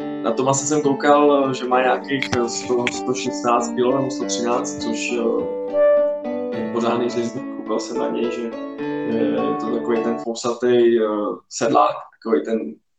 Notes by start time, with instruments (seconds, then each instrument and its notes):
Already playing: nylon-string guitar D3
0.00 twelve-string acoustic guitar G4
0.25 nylon-string guitar A3, twelve-string acoustic guitar F#4
0.53 nylon-string guitar D3
0.57 twelve-string acoustic guitar G4
0.83 nylon-string guitar A3
0.87 twelve-string acoustic guitar A4
1.13 nylon-string guitar D3, twelve-string acoustic guitar A#4
1.42 nylon-string guitar A3, twelve-string acoustic guitar C5
1.72 nylon-string guitar G2, twelve-string acoustic guitar A#4
2.01 nylon-string guitar D4
2.32 nylon-string guitar G4
2.63 nylon-string guitar D4
2.94 nylon-string guitar G4
3.26 nylon-string guitar D4
3.58 nylon-string guitar A#3, twelve-string acoustic guitar A#4
3.89 nylon-string guitar D4, twelve-string acoustic guitar C5
4.21 nylon-string guitar G2, twelve-string acoustic guitar B4
4.52 nylon-string guitar D3, twelve-string acoustic guitar A4
4.80 nylon-string guitar D4, twelve-string acoustic guitar A4
5.09 nylon-string guitar B3, twelve-string acoustic guitar B4
5.39 nylon-string guitar D4
5.68 nylon-string guitar G4, twelve-string acoustic guitar D5
5.97 nylon-string guitar D4
6.24 nylon-string guitar B3, twelve-string acoustic guitar B4
6.52 nylon-string guitar A2, twelve-string acoustic guitar C#5
6.80 nylon-string guitar E3
7.09 nylon-string guitar E4, twelve-string acoustic guitar C#5
7.37 nylon-string guitar C#4
7.66 nylon-string guitar E4
7.95 nylon-string guitar A4
8.23 nylon-string guitar E4, twelve-string acoustic guitar B4
8.51 nylon-string guitar C#4, twelve-string acoustic guitar C#5
8.78 nylon-string guitar D3
8.83 twelve-string acoustic guitar B4
9.08 nylon-string guitar A3, twelve-string acoustic guitar A4
9.38 nylon-string guitar F#4, twelve-string acoustic guitar A4
9.67 nylon-string guitar A3
9.95 nylon-string guitar F#4, twelve-string acoustic guitar E5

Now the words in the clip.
Na Tomase jsem koukal, že má nějakých 100, 116 kg nebo 113, což eh, je pořádný řezník. Koukal jsem na něj, že, že je to takový ten fousatý uh, sedlák, takový ten